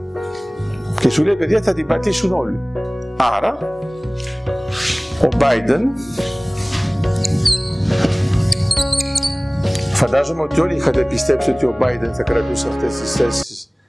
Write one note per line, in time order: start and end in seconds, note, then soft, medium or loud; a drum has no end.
0.00 0.33 F#1 medium
0.00 1.85 F#3 soft
0.00 0.12 F#4 soft
0.00 0.13 G#4 soft
0.00 0.13 A#4 soft
0.15 0.99 F#4 soft
0.15 1.00 G#4 soft
0.15 1.00 A#4 soft
0.59 1.42 G#1 medium
1.02 1.86 F#4 soft
1.02 1.86 G#4 soft
1.02 1.87 A#4 soft
1.46 1.86 A#1 medium
1.89 2.49 B1 medium
1.89 5.29 B3 medium
2.53 4.00 B1 medium
2.75 3.58 F#4 soft
2.75 3.58 B4 soft
2.75 3.59 C#5 soft
3.61 4.44 F#4 soft
3.61 4.44 B4 soft
3.61 4.45 C#5 soft
3.61 high tom soft
3.82 high tom soft
4.04 4.90 B1 medium
4.04 mid tom soft
4.46 5.30 F#4 soft
4.46 5.30 B4 soft
4.46 5.30 C#5 soft
4.46 mid tom medium
4.68 mid tom medium
4.90 5.29 G#1 medium
4.90 floor tom medium
5.11 floor tom medium
5.32 6.14 A#1 medium
5.32 8.73 A#3 medium
5.32 kick medium
5.32 closed hi-hat medium
5.76 closed hi-hat soft
6.17 7.22 A#1 medium
6.17 7.01 F#4 soft
6.17 7.01 A#4 soft
6.17 7.02 C#5 soft
6.17 snare medium
6.17 closed hi-hat medium
6.61 closed hi-hat medium
7.03 7.88 F#4 soft
7.03 7.88 A#4 soft
7.03 7.88 C#5 soft
7.03 kick medium
7.03 closed hi-hat medium
7.47 8.30 B1 medium
7.47 kick medium
7.47 closed hi-hat medium
7.90 8.74 F#4 soft
7.90 8.74 A#4 soft
7.90 8.75 C#5 soft
7.90 snare medium
7.90 closed hi-hat medium
8.33 8.74 B1 medium
8.33 kick medium
8.33 closed hi-hat medium
8.77 9.38 C#2 medium
8.77 10.47 C#4 medium
8.77 kick medium
8.77 closed hi-hat medium
9.21 closed hi-hat medium
9.42 10.47 C#2 medium
9.63 10.48 F#4 soft
9.63 10.48 A#4 soft
9.63 10.49 C#5 soft
9.63 snare medium
9.63 closed hi-hat medium
10.07 closed hi-hat medium
10.51 10.92 C#2 medium
10.51 12.24 C#4 medium
10.51 closed hi-hat medium
10.94 11.79 C#2 medium
10.94 11.15 C#5 soft
10.94 kick medium
10.94 closed hi-hat medium
11.17 11.38 D#5 soft
11.39 12.25 G#4 soft
11.39 12.25 C#5 soft
11.39 12.25 F5 soft
11.39 snare soft
11.83 12.25 B1 medium
11.83 mid tom medium
12.05 floor tom medium
12.27 13.11 C#2 medium
12.27 13.43 F3 medium
12.27 13.43 C#4 medium
12.27 13.13 C#4 medium
12.27 13.43 D#4 medium
12.27 kick medium
12.27 crash medium
12.71 13.43 G#4 soft
12.71 closed hi-hat medium
13.14 13.43 C#2 medium
13.14 13.43 C#4 soft
13.14 snare medium
13.14 closed hi-hat medium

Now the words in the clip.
Και σου λέει, παιδιά, θα την πατήσουν όλοι. Άρα, ο Biden, φαντάζομαι ότι όλοι είχατε πιστέψει ότι ο Biden θα κρατούσε αυτές τις θέσεις